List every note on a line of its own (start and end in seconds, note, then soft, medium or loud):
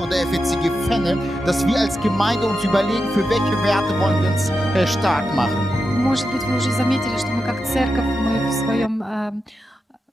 0.00 0.58 C#2 medium
0.00 0.58 C#3 medium
0.00 1.90 C#4 medium
0.00 0.33 C#4 medium
0.00 1.90 F4 medium
0.00 0.33 F4 medium
0.00 1.29 F5 medium
0.00 0.80 G#5 loud
0.00 1.31 C#6 medium
0.00 0.80 G#6 loud
0.35 0.97 C#4 medium
0.35 0.97 F4 medium
0.66 1.23 C#2 medium
0.66 1.23 C#3 medium
0.83 0.99 G5 medium
0.83 0.99 G6 medium
0.98 1.61 C#4 medium
0.98 1.61 F4 medium
0.98 1.31 F5 medium
0.98 1.30 F6 loud
1.29 1.87 C#2 medium
1.29 1.87 C#3 medium
1.29 1.94 C#5 medium
1.29 1.95 F5 medium
1.29 1.94 C#6 loud
1.29 1.94 C#6 medium
1.62 1.94 C#4 medium
1.62 1.94 F4 medium
1.94 2.51 G#1 medium
1.94 2.51 G#2 loud
1.94 3.81 C4 medium
1.94 5.56 D#4 loud
1.94 3.20 D#5 medium
1.94 2.91 F5 loud
1.94 3.20 C6 medium
1.94 2.89 F6 loud
2.27 2.89 C4 medium
2.27 2.89 G#4 medium
2.59 3.15 G#1 loud
2.59 3.15 G#2 medium
2.90 3.53 C4 medium
2.90 3.52 G#4 medium
2.90 3.23 G5 loud
2.90 3.22 G6 loud
3.22 3.78 G#1 medium
3.22 3.78 G#2 loud
3.22 3.84 D#5 medium
3.22 3.85 G#5 loud
3.22 3.87 C6 medium
3.22 3.85 G#6 loud
3.54 3.85 C4 medium
3.54 3.85 G#4 medium
3.84 4.41 G1 loud
3.84 4.41 G2 loud
3.84 5.56 A#3 loud
3.84 4.15 D#4 medium
3.84 4.15 A#4 medium
3.84 4.26 D#5 medium
3.84 4.26 A#5 medium
3.84 4.47 A#5 loud
3.84 4.48 A#6 loud
4.16 4.78 D#4 medium
4.16 4.78 A#4 medium
4.47 5.03 G1 loud
4.47 5.03 G2 loud
4.47 5.07 D#5 medium
4.47 4.79 G5 loud
4.47 5.07 A#5 medium
4.47 4.78 G6 loud
4.79 5.41 D#4 medium
4.79 5.40 A#4 medium
4.79 4.95 G5 loud
4.79 4.95 G6 loud
4.94 5.11 G#5 medium
4.94 5.10 G#6 loud
5.10 5.66 G1 loud
5.10 5.66 G2 loud
5.10 5.72 D#5 medium
5.10 5.75 A#5 medium
5.10 5.74 A#5 loud
5.10 5.73 A#6 loud
5.42 5.73 D#4 medium
5.42 5.73 A#4 medium
5.73 6.29 G#1 loud
5.73 6.65 G#2 loud
5.73 6.29 G#2 loud
5.73 8.87 F3 loud
5.73 7.60 D#4 loud
5.73 7.61 D#5 medium
5.73 7.64 F5 loud
5.73 7.65 C6 loud
5.73 7.60 C7 loud
6.05 6.68 D#4 medium
6.05 6.68 F4 medium
6.37 6.93 G#1 medium
6.37 6.93 G#2 medium
6.69 7.31 D#4 medium
6.69 7.31 F4 medium
7.01 7.57 G#1 medium
7.01 7.57 G#2 loud
7.32 7.64 D#4 medium
7.32 7.64 F4 medium
7.64 8.21 C#2 medium
7.64 8.21 C#3 medium
7.64 7.96 C#4 medium
7.64 8.87 C#4 medium
7.64 7.96 F4 medium
7.64 8.87 C#5 medium
7.64 8.87 F5 medium
7.64 8.87 A#5 loud
7.64 8.87 A#6 loud
7.97 8.60 C#4 medium
7.97 8.59 F4 medium
8.28 8.84 C#2 medium
8.28 8.84 C#3 medium
8.61 8.87 C#4 medium
8.61 8.87 F4 medium